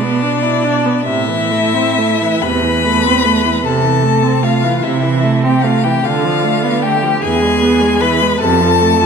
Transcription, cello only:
0.00 0.84 B2 medium
1.05 2.20 A2 medium
2.42 3.44 E2 medium
3.63 4.63 C3 medium
4.83 5.84 C3 medium
6.05 7.03 D3 medium
7.23 8.21 E2 medium
8.42 9.05 F2 medium

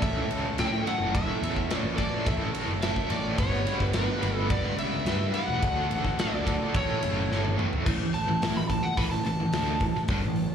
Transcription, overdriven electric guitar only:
0.02 0.29 A2 loud
0.02 0.29 A3 loud
0.02 0.30 C#4 loud
0.02 0.30 E4 loud
0.02 0.30 A4 loud
0.30 0.57 A2 medium
0.30 0.57 A3 medium
0.30 0.58 C#4 medium
0.30 0.59 E4 medium
0.30 0.58 A4 medium
0.58 0.85 A2 medium
0.58 0.85 A3 medium
0.58 0.86 C#4 medium
0.58 0.86 E4 loud
0.58 0.86 A4 loud
0.86 1.13 A2 medium
0.86 1.14 A3 loud
0.86 1.14 C#4 medium
0.86 1.14 E4 medium
0.86 1.14 A4 medium
1.14 1.41 A2 medium
1.14 1.42 A3 loud
1.14 1.42 C#4 loud
1.14 1.43 E4 loud
1.14 1.43 A4 loud
1.43 1.69 A2 medium
1.43 1.69 A3 medium
1.43 1.69 C#4 medium
1.43 1.70 E4 medium
1.43 1.70 A4 medium
1.70 1.96 A2 medium
1.70 1.96 A3 loud
1.70 1.96 C#4 loud
1.70 1.97 E4 medium
1.70 1.97 A4 loud
1.97 2.24 A2 medium
1.97 2.25 A3 medium
1.97 2.25 C#4 medium
1.97 2.26 E4 medium
1.97 2.26 A4 medium
2.26 2.52 A2 medium
2.26 2.53 A3 loud
2.26 2.53 C#4 loud
2.26 2.53 E4 loud
2.26 2.54 A4 loud
2.54 2.80 A2 medium
2.54 2.80 A3 medium
2.54 2.81 C#4 medium
2.54 2.81 E4 medium
2.54 2.81 A4 medium
2.81 3.08 A2 loud
2.81 3.09 A3 medium
2.81 3.09 C#4 medium
2.81 3.09 E4 loud
2.81 3.09 A4 loud
3.09 3.36 A2 medium
3.09 3.37 A3 medium
3.09 3.37 C#4 loud
3.09 3.37 E4 medium
3.09 3.37 A4 loud
3.37 3.64 G3 loud
3.37 3.65 B3 loud
3.37 3.65 D4 loud
3.37 3.65 B4 loud
3.66 3.93 G3 medium
3.66 3.94 B3 medium
3.66 3.93 D4 medium
3.66 3.94 B4 medium
3.94 4.21 G3 medium
3.94 4.22 B3 loud
3.94 4.22 D4 loud
3.94 4.22 B4 loud
4.22 4.49 G3 medium
4.22 4.50 B3 loud
4.22 4.50 D4 medium
4.22 4.50 B4 medium
4.50 4.77 G3 loud
4.50 4.77 B3 loud
4.50 4.77 D4 loud
4.50 4.78 B4 loud
4.78 5.05 G3 medium
4.78 5.06 B3 medium
4.78 5.05 D4 medium
4.78 5.06 B4 loud
5.06 5.32 G3 loud
5.06 5.34 B3 loud
5.06 5.33 D4 loud
5.06 5.34 B4 loud
5.34 5.61 G3 medium
5.34 5.61 B3 loud
5.34 5.61 D4 loud
5.34 5.61 B4 loud
5.62 5.89 D3 medium
5.62 5.89 D4 medium
5.62 5.89 F#4 loud
5.62 5.90 A4 loud
5.90 6.17 D3 medium
5.90 6.17 D4 loud
5.90 6.17 F#4 medium
5.90 6.18 A4 loud
6.18 6.45 D3 medium
6.18 6.45 D4 medium
6.18 6.45 F#4 loud
6.18 6.46 A4 loud
6.46 6.73 D3 medium
6.46 6.73 D4 medium
6.46 6.73 F#4 medium
6.46 6.73 A4 medium
6.74 7.01 A2 medium
6.74 7.02 A3 loud
6.74 7.02 C#4 loud
6.74 7.02 E4 loud
6.74 7.03 A4 loud
7.02 7.29 A2 medium
7.02 7.29 A3 medium
7.02 7.29 C#4 medium
7.02 7.29 E4 medium
7.02 7.30 A4 medium
7.30 7.56 A2 loud
7.30 7.57 A3 loud
7.30 7.57 C#4 loud
7.30 7.57 E4 loud
7.30 7.58 A4 loud
7.57 7.84 A2 medium
7.57 7.84 A3 medium
7.57 7.85 C#4 medium
7.57 7.85 E4 medium
7.57 7.85 A4 medium
7.86 7.99 A2 loud
7.86 7.99 E3 loud
8.00 8.22 A2 medium
8.00 8.23 E3 medium
8.28 8.42 A2 medium
8.28 8.42 E3 medium
8.42 8.55 A3 medium
8.42 8.55 E4 loud
8.56 8.69 A2 medium
8.56 8.69 E3 medium
8.70 8.83 A2 medium
8.70 8.84 E3 medium
8.84 muted overdriven electric guitar stroke medium
8.98 9.11 A2 medium
8.98 9.11 E3 loud
9.12 9.25 A2 medium
9.12 9.25 E3 medium
9.27 9.39 A2 medium
9.27 9.39 E3 medium
9.40 9.53 A2 medium
9.40 9.54 E3 medium
9.54 9.81 D3 medium
9.54 9.81 A3 loud
9.54 9.81 D4 loud
9.82 9.95 A2 medium
9.82 9.96 E3 medium
9.96 muted overdriven electric guitar stroke medium
10.10 10.23 G2 loud
10.10 10.23 D3 loud
10.24 10.46 A2 medium
10.24 10.46 E3 medium

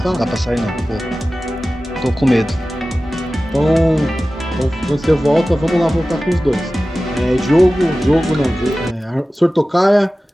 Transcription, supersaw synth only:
0.00 1.08 B3 medium
0.00 1.08 F#4 medium
0.00 1.08 G4 medium
0.00 1.08 D5 medium
0.00 1.08 E5 medium
1.11 1.61 B3 medium
1.11 1.61 F#4 medium
1.11 1.61 G4 medium
1.11 1.61 D5 medium
1.11 1.61 E5 medium
1.64 2.79 B3 medium
1.64 2.79 F#4 medium
1.64 2.79 G4 medium
1.64 2.79 D5 medium
1.64 2.79 E5 medium
2.81 3.31 B3 medium
2.81 3.31 F#4 medium
2.81 3.31 G4 medium
2.81 3.31 D5 medium
2.81 3.31 E5 medium
3.34 4.49 A3 medium
3.34 4.49 E4 medium
3.34 4.49 G4 medium
3.34 4.49 C5 medium
3.34 4.49 E5 medium
4.51 4.82 A3 medium
4.51 4.82 E4 medium
4.51 4.82 G4 medium
4.51 4.82 C5 medium
4.51 4.82 E5 medium
5.04 6.19 A3 medium
5.04 6.19 D4 medium
5.04 6.19 F#4 medium
5.04 6.19 C5 medium
5.04 6.19 E5 medium
6.53 6.67 A3 medium
6.53 6.67 D4 medium
6.53 6.67 F#4 medium
6.53 6.67 C5 medium
6.53 6.67 F#5 loud
6.74 7.89 B3 medium
6.74 7.89 F#4 medium
6.74 7.89 G4 medium
6.74 7.89 D5 medium
6.74 7.89 E5 medium
7.92 8.42 B3 medium
7.92 8.42 F#4 medium
7.92 8.42 G4 medium
7.92 8.42 D5 medium
7.92 8.42 E5 medium
8.44 8.92 B3 medium
8.44 8.92 F#4 medium
8.44 8.92 G4 medium
8.44 8.92 D5 medium
8.44 8.92 E5 medium

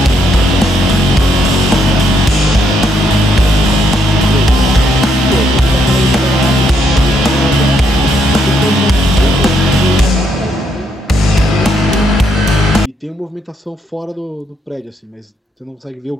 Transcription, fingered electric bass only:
0.06 0.32 F#1 medium
0.34 0.60 F#1 loud
0.61 0.87 F#1 medium
0.89 1.15 F#1 medium
1.17 1.43 F#1 medium
1.45 1.71 F#1 loud
1.72 2.24 G1 medium
2.27 2.53 G#1 medium
2.55 2.81 G#1 medium
2.83 3.09 G#1 medium
3.10 3.36 G#1 medium
3.38 3.64 G#1 medium
3.65 3.91 G#1 medium
3.93 4.19 G#1 medium
4.21 4.47 G#1 medium
4.48 4.74 C2 medium
4.76 5.02 C2 medium
5.04 5.30 C2 medium
5.33 5.58 C2 medium
5.59 5.85 C2 medium
5.87 6.13 C2 loud
6.15 6.66 C2 medium
6.69 6.95 C#2 medium
6.97 7.23 C#2 medium
7.24 7.50 C#2 medium
7.51 7.77 C#2 medium
8.06 8.33 C#2 loud
8.34 8.60 C#2 medium
8.62 8.88 G2 loud
8.90 9.16 F#1 medium
9.17 9.43 F#1 medium
9.45 9.71 F#1 medium
9.73 9.98 F#1 loud
11.10 11.36 G#1 medium
11.37 11.63 G#1 medium
11.66 11.91 G#1 loud
11.93 12.19 G#1 medium
12.20 12.46 G#1 medium
12.47 12.73 G#1 loud
12.74 12.86 G#1 medium

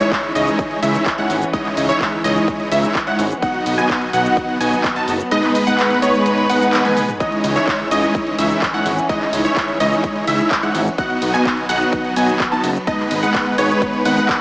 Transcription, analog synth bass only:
0.35 0.50 C#2 loud
0.83 0.97 C#2 loud
1.30 1.44 G#1 loud
1.77 1.92 C#2 loud
2.24 2.39 C#2 loud
2.72 2.86 C#2 loud
3.19 3.33 G#1 loud
3.66 3.81 B1 loud
4.13 4.28 B1 loud
4.61 4.75 B1 loud
5.08 5.22 F#1 loud
7.44 7.59 C#2 loud
7.91 8.06 C#2 loud
8.38 8.53 C#2 loud
8.86 9.00 G#1 loud
9.33 9.48 C#2 loud
9.80 9.95 C#2 loud
10.28 10.42 C#2 loud
10.75 10.89 G#1 loud
11.22 11.37 B1 medium
11.69 11.84 B1 loud
12.16 12.31 B1 loud
12.64 12.78 F#1 loud
13.11 13.25 G#1 loud
13.58 13.73 G#1 loud
14.05 14.20 G#1 loud

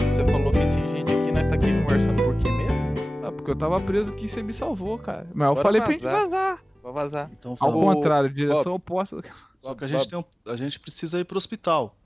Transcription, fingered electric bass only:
0.00 0.49 G1 medium
0.52 0.78 E1 medium
1.34 1.59 E1 medium
1.60 1.86 A1 medium
1.88 2.65 A1 medium
2.69 2.94 D2 medium
3.50 3.75 D2 medium
3.77 4.02 G1 medium
4.04 4.81 G1 medium
4.85 5.10 D2 medium
5.66 5.91 G1 medium
5.93 6.18 G1 medium
6.20 6.97 G1 medium
7.01 7.26 D2 medium
7.82 8.07 G1 medium

